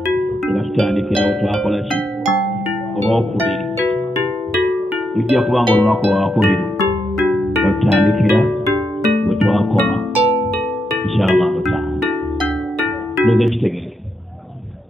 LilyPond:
\new Staff \with { instrumentName = "Handbells" } { \time 6/8 \key d \mixolydian \tempo 4. = 53 << { r4. d''4 fis''8 | g''4. e'8 fis'8 g'8 | a'4. b'4 a'8 | g'8 fis'8 e'8 e'8 fis'8 g'8 |
a'4 a'8 b'4 a'8 | fis'4 e'8 d'8 e'8 fis'8 | } \\ { fis'8 d'8 c''8 fis''8 c''8 d'8 | g8 e'8 b'8 e''8 b'8 e'8 | fis'8 e'8 d''8 fis''8 d''8 e'8 | g8 d'8 a'8 d''8 a'8 d'8 |
a8 e'8 c'8 a''8 a'8 e'8 | r8 d'8 a'8 fis''8 a'8 d'8 | } >> }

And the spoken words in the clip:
era tutandikirawo twakola ki? Olwokubiri. Lujja kubanga olunaku lwakubiri. Lwatutandikira bwe twakoma inshaallahu taala ndoza ekitegeke